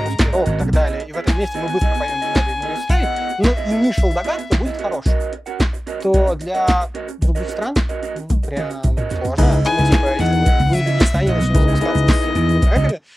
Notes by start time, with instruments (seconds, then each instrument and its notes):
Already playing: slap bass G#2, violin A#5
0.06 muted clean electric guitar stroke, closed hi-hat, shaker
0.19 slap bass G#2, muted clean electric guitar stroke, kick, snare, clap, closed hi-hat, shaker
0.33 clean electric guitar C#4 F#4 A#4 D#5, closed hi-hat, shaker
0.46 slap bass G#1, clean electric guitar C#4 F#4 A#4 D#5, closed hi-hat, shaker
0.59 slap bass B1, muted clean electric guitar stroke, closed hi-hat, shaker
0.73 clean electric guitar B3 E4 G#4 D#5, kick, closed hi-hat, shaker
0.87 shaker
1.00 muted clean electric guitar stroke, closed hi-hat
1.13 clean electric guitar B3 E4 G#4 E5, closed hi-hat, shaker
1.27 violin G#5, muted clean electric guitar stroke, kick, snare, clap, closed hi-hat, shaker
1.41 muted clean electric guitar stroke, shaker
1.54 clean electric guitar B3 E4 G#4 D#5, closed hi-hat, shaker
1.68 muted clean electric guitar stroke, closed hi-hat, shaker
1.81 clean electric guitar B3 E4 G#4 D#5, kick, closed hi-hat, shaker
1.95 muted clean electric guitar stroke, closed hi-hat, shaker
2.08 muted clean electric guitar stroke, closed hi-hat, shaker
2.22 clean electric guitar B3 E4 G#4 D#5, closed hi-hat, shaker
2.35 kick, snare, clap, closed hi-hat, shaker
2.49 muted clean electric guitar stroke, shaker
2.62 clean electric guitar B3 E4 G#4 D#5, closed hi-hat
2.76 muted clean electric guitar stroke, closed hi-hat, shaker
2.89 violin F#5, muted clean electric guitar stroke, kick, closed hi-hat, shaker
3.03 clean electric guitar B3 E4 G#4 D#5, shaker
3.16 clean electric guitar B3 E4 G#4 D#5, closed hi-hat
3.29 muted clean electric guitar stroke, closed hi-hat, shaker
3.43 violin E5, muted clean electric guitar stroke, kick, snare, clap, closed hi-hat, shaker
3.57 clean electric guitar B3 E4 G#4 D#5, shaker
3.71 clean electric guitar B3 E4 G#4 D#5, closed hi-hat, shaker
3.84 muted clean electric guitar stroke, closed hi-hat, shaker
3.97 kick, closed hi-hat, shaker
4.11 muted clean electric guitar stroke, closed hi-hat, shaker
4.24 clean electric guitar B3 E4 G#4 D#5, closed hi-hat, shaker
4.38 muted clean electric guitar stroke, closed hi-hat, shaker
4.51 muted clean electric guitar stroke, kick, snare, clap, closed hi-hat, shaker
4.65 clean electric guitar B3 E4 G#4 D#5, shaker
4.79 clean electric guitar C#4 F#4 A#4 D#5, closed hi-hat
4.92 muted clean electric guitar stroke, closed hi-hat, shaker
5.06 clean electric guitar C#4 F#4 A#4 D#5, kick, closed hi-hat, shaker
5.20 shaker
5.33 muted clean electric guitar stroke, closed hi-hat
5.46 clean electric guitar C#4 F#4 A#4 F#5, closed hi-hat, shaker
5.60 muted clean electric guitar stroke, kick, snare, clap, closed hi-hat, shaker
5.73 muted clean electric guitar stroke, shaker
5.87 clean electric guitar C#4 F#4 A#4 D#5, closed hi-hat, shaker
6.00 muted clean electric guitar stroke, closed hi-hat, shaker
6.14 clean electric guitar C#4 F#4 A#4 D#5, kick, closed hi-hat, shaker
6.27 muted clean electric guitar stroke, closed hi-hat, shaker
6.41 muted clean electric guitar stroke, closed hi-hat, shaker
6.54 clean electric guitar C#4 F#4 A#4 D#5, closed hi-hat, shaker
6.67 kick, snare, clap, closed hi-hat, shaker
6.81 muted clean electric guitar stroke, shaker
6.94 clean electric guitar C#4 F#4 A#4 D#5, closed hi-hat
7.08 muted clean electric guitar stroke, closed hi-hat, shaker
7.21 muted clean electric guitar stroke, kick, closed hi-hat, shaker
7.35 clean electric guitar C#4 F#4 A#4 D#5, closed hi-hat, shaker
7.49 clean electric guitar C#4 F#4 A#4 D#5, closed hi-hat
7.62 muted clean electric guitar stroke, closed hi-hat, shaker
7.76 muted clean electric guitar stroke, kick, snare, clap, closed hi-hat, shaker
7.89 clean electric guitar C#4 F#4 A#4 D#5, closed hi-hat, shaker
8.03 clean electric guitar C#4 F#4 A#4 D#5, closed hi-hat, shaker
8.16 muted clean electric guitar stroke, closed hi-hat, shaker
8.29 kick, closed hi-hat, high tom, shaker
8.43 muted clean electric guitar stroke, closed hi-hat, shaker
8.57 clean electric guitar C#4 F#4 A#4 D#5, closed hi-hat, mid tom, shaker
8.70 muted clean electric guitar stroke, closed hi-hat, shaker
8.83 muted clean electric guitar stroke, kick, closed hi-hat, mid tom, shaker
8.97 clean electric guitar C#4 F#4 A#4 D#5, closed hi-hat, mid tom, shaker
9.11 clean electric guitar C#4 F#4 A#4 D#5, closed hi-hat, floor tom
9.24 muted clean electric guitar stroke, closed hi-hat, floor tom, shaker
9.38 slap bass C#2, clean electric guitar B3 E4 G#4 D#5, tine electric piano D#4 E4 G#4 B4, kick, closed hi-hat, crash, shaker
9.52 shaker
9.65 tine electric piano D#4 E4 G#4 B4, violin G#5, muted clean electric guitar stroke, closed hi-hat, shaker
9.78 slap bass C#2, clean electric guitar B3 E4 G#4 E5, closed hi-hat, shaker
9.91 muted clean electric guitar stroke, kick, snare, clap, closed hi-hat, shaker
10.05 muted clean electric guitar stroke, shaker
10.18 slap bass E2, clean electric guitar B3 E4 G#4 D#5, violin F#5, closed hi-hat, shaker
10.32 muted clean electric guitar stroke, closed hi-hat, shaker
10.45 clean electric guitar B3 E4 G#4 D#5, kick, closed hi-hat, shaker
10.59 slap bass C#2, muted clean electric guitar stroke, closed hi-hat, shaker
10.73 slap bass C#3, violin E5, muted clean electric guitar stroke, closed hi-hat, shaker
10.86 clean electric guitar B3 E4 G#4 D#5, closed hi-hat, shaker
11.00 kick, snare, clap, closed hi-hat, shaker
11.13 slap bass C#2, muted clean electric guitar stroke, shaker
11.26 slap bass A#1, clean electric guitar B3 E4 G#4 D#5, violin D#5, closed hi-hat, shaker
11.41 slap bass B1, muted clean electric guitar stroke, closed hi-hat, shaker
11.54 slap bass C#2, tine electric piano D#4 E4 G#4 B4, muted clean electric guitar stroke, kick, closed hi-hat, shaker
11.67 clean electric guitar B3 E4 G#4 D#5, shaker
11.81 clean electric guitar B3 E4 G#4 D#5, tine electric piano D#4 E4 G#4 A#4, closed hi-hat, shaker
11.89 tine electric piano B4
11.94 slap bass C#2, muted clean electric guitar stroke, closed hi-hat, shaker
12.08 muted clean electric guitar stroke, kick, snare, clap, closed hi-hat, shaker
12.21 clean electric guitar B3 E4 G#4 D#5, shaker
12.35 slap bass E2, clean electric guitar B3 E4 G#4 D#5, closed hi-hat, shaker
12.48 muted clean electric guitar stroke, closed hi-hat, shaker
12.62 muted clean electric guitar stroke, kick, closed hi-hat, shaker
12.75 slap bass C#2, clean electric guitar B3 E4 G#4 D#5, closed hi-hat, shaker
12.89 slap bass C#3, clean electric guitar B3 E4, closed hi-hat